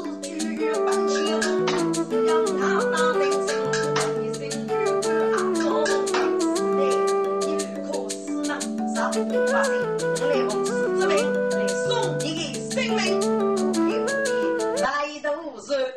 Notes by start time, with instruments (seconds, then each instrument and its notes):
Already playing: kalimba G4
0.04 kalimba D4, marimba D4
0.22 marimba C#5, maracas
0.40 marimba A3, maracas
0.57 kalimba A3, native american-style wooden flute A4
0.73 native american-style wooden flute G4, marimba C#5, kalimba E5, maracas
0.91 marimba A3, maracas
1.08 kalimba C#5, marimba D5
1.25 marimba A3, native american-style wooden flute A4, kalimba F#5, maracas
1.42 native american-style wooden flute F#4, maracas
1.59 kalimba E3, marimba B4
1.76 marimba E3, kalimba E4, native american-style wooden flute E4, maracas
1.94 native american-style wooden flute E4, maracas
2.11 kalimba B3, marimba B3, native american-style wooden flute A4
2.28 marimba A4, kalimba B4, maracas
2.46 marimba G3, native american-style wooden flute G4, maracas
2.51 native american-style wooden flute F#4
2.60 kalimba G3, native american-style wooden flute G4
2.79 native american-style wooden flute B4, marimba B4, kalimba D5, maracas
2.97 marimba G3, native american-style wooden flute B4, maracas
3.14 native american-style wooden flute G4, kalimba B4, marimba C#5
3.31 marimba G3, kalimba E5, maracas
3.48 native american-style wooden flute A4, maracas
3.65 kalimba D3, marimba A4
3.83 marimba D3, kalimba D4, maracas
4.00 maracas
4.16 kalimba A3, marimba A3
4.34 kalimba A4, maracas
4.51 marimba A3, maracas
4.68 kalimba A3, native american-style wooden flute A4, marimba F#5
4.86 native american-style wooden flute G4, marimba D5, kalimba E5, maracas
5.03 marimba A3, native american-style wooden flute A4, maracas
5.20 kalimba C#5, marimba E5
5.37 marimba A3, native american-style wooden flute F#4, maracas
5.54 native american-style wooden flute E4, maracas
5.71 kalimba E4, native american-style wooden flute A4, marimba D5
5.87 native american-style wooden flute G4, kalimba A4, marimba C#5, maracas
6.06 native american-style wooden flute G4, maracas
6.10 native american-style wooden flute F#4
6.22 kalimba E4, marimba E4
6.40 native american-style wooden flute E4, kalimba E5, maracas
6.56 marimba G3, native american-style wooden flute G4, maracas
6.73 kalimba G3, marimba E5
6.90 marimba C#5, kalimba D5, maracas
7.08 marimba G3, maracas
7.24 kalimba B4, marimba D5
7.42 marimba G3, kalimba E5, maracas
7.59 maracas
7.76 kalimba D4, marimba C#5
7.93 kalimba G4, marimba B4, maracas
8.10 maracas
8.27 kalimba D4, marimba D4
8.43 kalimba D5, maracas
8.61 marimba A3, maracas
8.78 kalimba A3, marimba F#5
8.95 marimba D5, kalimba E5, maracas
9.12 marimba A3, native american-style wooden flute A4, maracas
9.30 native american-style wooden flute B4, kalimba C#5, marimba E5
9.47 marimba A3, native american-style wooden flute C#5, kalimba F#5, maracas
9.64 native american-style wooden flute B4, maracas
9.82 kalimba E3, marimba A4, native american-style wooden flute A4
9.99 marimba E3, kalimba E4, native american-style wooden flute B4, maracas
10.16 native american-style wooden flute B4, maracas
10.34 kalimba B3, marimba B3, native american-style wooden flute G4
10.50 native american-style wooden flute G4, kalimba B4, maracas
10.66 marimba G3, maracas
10.70 native american-style wooden flute B4
10.84 kalimba G3, native american-style wooden flute F#4, marimba E5
11.01 native american-style wooden flute G4, marimba C#5, kalimba D5, maracas
11.18 marimba G3, native american-style wooden flute B4, maracas
11.35 kalimba B4, marimba D5
11.51 marimba G3, kalimba E5, maracas
11.68 maracas
11.85 kalimba D3, marimba G4
12.02 marimba D3, kalimba D4, maracas
12.20 maracas
12.37 kalimba A3, marimba A3
12.54 kalimba A4, maracas
12.71 marimba A3, maracas
12.89 kalimba A3, native american-style wooden flute A4, marimba F#5
13.06 native american-style wooden flute G4, marimba D5, kalimba E5, maracas
13.22 marimba A3, native american-style wooden flute A4, maracas
13.40 native american-style wooden flute G4, kalimba C#5, marimba E5
13.57 marimba A3, native american-style wooden flute F#4, kalimba F#5, maracas
13.74 native american-style wooden flute E4, maracas
13.90 kalimba E4, native american-style wooden flute A4, marimba D5
14.07 kalimba A4, native american-style wooden flute C#5, marimba C#5, maracas
14.26 native american-style wooden flute B4, maracas
14.42 kalimba E4, marimba E4
14.59 native american-style wooden flute A4, kalimba E5, maracas
14.76 marimba G3, native american-style wooden flute D5, maracas